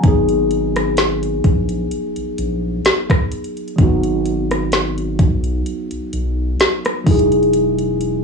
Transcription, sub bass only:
0.04 1.40 G#1 loud
1.44 1.87 A#1 medium
2.17 2.25 A#1 medium
2.38 2.81 A#1 medium
3.78 5.21 G#1 loud
5.19 5.62 B1 loud
5.92 6.00 B1 medium
6.13 6.56 B1 medium
7.07 8.24 E1 loud

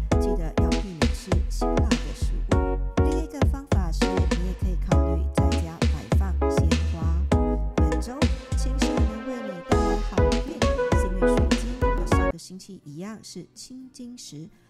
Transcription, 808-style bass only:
0.12 0.47 E1 loud
0.58 0.80 F#1 loud
1.02 1.14 E1 medium
1.32 1.79 E1 medium
1.77 2.11 F#1 medium
2.22 2.45 E1 medium
2.52 2.87 F#1 loud
2.98 3.20 G#1 medium
3.42 3.54 F#1 medium
3.72 4.07 F#1 loud
4.17 4.51 G#1 medium
4.62 4.85 F#1 medium
4.92 5.27 C#2 loud
5.38 5.60 D#2 medium
5.82 5.94 C#2 medium
6.12 6.47 C#2 loud
6.57 6.91 D#2 medium
7.02 7.25 C#2 medium
7.32 7.67 G#1 loud
7.78 8.00 A#1 medium
8.22 8.34 G#1 medium
8.52 8.87 G#1 loud
8.97 9.08 A#1 medium
9.72 10.07 E1 loud
10.18 10.40 F#1 loud
10.62 10.74 E1 medium
10.92 11.39 E1 loud
11.37 11.71 F#1 loud
11.82 12.05 E1 medium
12.12 12.31 F#1 loud

